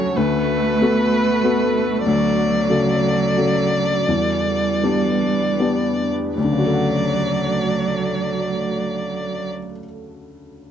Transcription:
Already playing: D2 F#3 C#4 F#4 A4 C#5
0.16 D2 A3 B3 B4
0.81 B3 F#4 A4
1.44 B3 F#4 A4
2.05 D2 C#3 F#3 D5
2.70 C#3 F#4 A4
3.37 C#3 F#4 A4
4.08 E2 G3 D4 G4 B4
4.84 B3 D4 G4
5.60 B3 D4 G4
6.36 D2 F#3 A3 F#4 A4 D5
6.44 D3
6.51 C#3
6.59 F#4
6.66 A4
6.73 F#5

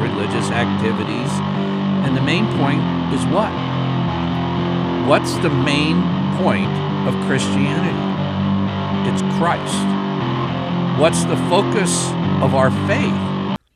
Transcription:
0.01 G2 D3 G3
0.27 D3 G3
0.52 G2 D3 G3
0.77 D3 G3
1.28 D3 G3
1.54 G2 D3 G3
2.04 F2 C3 F3
2.30 C3 F3
2.54 F2 C3 F3
2.80 C3 F3
3.31 C3 F3
3.55 F2 C3 F3
4.06 F2 C3 F3
4.31 C3 F3
4.57 F2 C3 F3
4.83 C3 F3
5.35 C3 F3
5.61 F2 C3 F3
6.11 G2 D3 G3
6.35 D3 G3
6.63 G2 D3 G3
6.88 D3 G3
7.38 D3 G3
7.63 G2 D3 G3
8.15 G2 D3 G3
8.40 D3 G3
8.67 G2 D3 G3
8.92 D3 G3
9.43 D3 G3
9.70 G2 D3 G3
10.20 F2 C3 F3
10.46 C3 F3
10.70 F2 C3 F3
10.97 C3 F3
11.48 C3 F3
11.73 F2 C3 F3
12.24 G2 D3 G3
12.49 D3 G3
12.73 G2 D3 G3
13.00 D3 G3
13.49 D3 G3

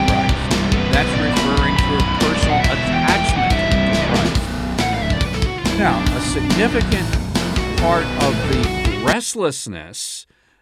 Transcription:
Already playing: C2 G2 C3 G4 G5
0.06 A1 C2 G2 C3, kick, crash
0.28 C1 C2 G2 C3, kick
0.50 C1 C2 G2 C3, snare, crash
0.71 C1 C2 G2 C3 B3 B4, kick
0.92 B0 B1 F#2 B2, kick, crash
0.97 B2
1.14 A1 B1 F#2 B2 D4 D5
1.34 B0 B1 F#2 B2 B4 B5, snare, crash
1.56 B0 B1 F#2 B2, kick
1.76 B0 B1 F#2 B2 B4 B5, kick, crash
2.00 B0 B1 F#2 B2, kick
2.19 B0 B1 F#2 D4 D5, snare, crash
2.23 B1 F#2 B2
2.42 D#1 B1 F#2 B2, kick
2.49 F#4 F#5
2.60 E1 E2 E4 E5
2.64 E2 B2 E3, kick, crash
2.84 E1 E2 B2 E3
2.93 G4 G5
3.07 E1 E2 B2 E3, snare, crash
3.28 E1 E2 B2 E3, kick
3.36 F#4 F#5
3.48 C1 C2 G2 C3 E4 E5, kick, crash
3.71 C1 C2 G2 C3, kick
3.91 C1 C2 G2 C3, snare
4.13 C1 C2 G2 C3, snare
4.25 snare
4.35 B0 B1 F#2 B2, kick, open hi-hat
4.78 A1 A2 E3 A3 F#5, snare, open hi-hat
4.94 F5
4.98 D1 D2 A2 D3 E5
5.10 D5, kick
5.20 B0 B1 F#2, kick, open hi-hat
5.26 B4
5.33 A4, snare
5.42 kick
5.46 F#4
5.58 F4
5.64 B0 B1 F#2, snare, open hi-hat
5.70 E4
5.85 B0 B1 F#2 B2
5.91 D4
6.07 kick, open hi-hat
6.27 B0 B1 F#2
6.49 F#1 F#2 C#3 F#3, snare, open hi-hat
6.71 B0 B1 F#2 B2
6.81 kick
6.91 A1 A2 E3 A3, kick, open hi-hat
7.13 B0 B1 F#2, kick
7.34 F1 F2 C3 F3, snare, open hi-hat
7.56 B0 B1 F#2 F#4, kick, snare
7.77 B0 B1 F#2 B2 A4, kick, open hi-hat
8.02 B4
8.20 A1 A2 E3 A3, snare, open hi-hat
8.41 D1 D2 A2 D3
8.45 A4
8.53 kick
8.63 B0 B1 F#2 F#4, kick, open hi-hat
8.85 F#4, kick
9.06 B0 B1 F#2, snare, open hi-hat

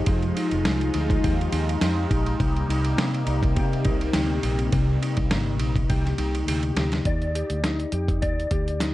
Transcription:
Already playing: F3 G#3 D#4 G4
0.06 F1 F3 F4, kick, ride
0.23 ride
0.37 D#4, ride
0.51 F1, ride
0.65 C2 G#3, snare, ride
0.81 ride
0.94 D2 D#4, ride
1.10 kick, ride
1.24 D#2 G4, kick, ride
1.41 ride
1.52 D#2 D#4, ride
1.69 ride
1.81 F2 G4, snare, ride
2.10 A#1 D#4, kick, ride
2.26 ride
2.40 C2 C3 G3 A#3, kick, ride
2.56 ride
2.69 C2 D#4, ride
2.85 ride
2.97 C3 A#3, snare, ride
3.14 ride
3.27 C2 D#4, ride
3.43 kick, ride
3.56 C3 G4, kick, ride
3.73 ride
3.85 C2 D#4, kick, ride
4.01 ride
4.13 D2 G4, snare, ride
4.43 A#1 D#4, ride
4.59 ride
4.72 C2 C3, kick, ride
5.02 D#4, ride
5.17 C2, kick, ride
5.30 G1 A#3, snare, ride
5.59 A#1 D#4, ride
5.76 kick, ride
5.89 C2 G4, kick, ride
6.06 snare, ride
6.18 C2 D#4, ride
6.35 ride
6.47 D2 G4, ride
6.63 ride
6.76 D2 D#4, snare, ride
6.92 snare, ride
7.05 D#2 D5, kick, closed hi-hat
7.22 closed hi-hat
7.35 G4, closed hi-hat
7.50 D2, closed hi-hat
7.63 D#4, snare, closed hi-hat
7.80 closed hi-hat
7.92 F2 G4, closed hi-hat
8.08 kick, closed hi-hat
8.22 D#2 D5, kick, closed hi-hat
8.40 closed hi-hat
8.51 D2 G4, kick, closed hi-hat
8.68 closed hi-hat
8.80 D#4, snare, closed hi-hat

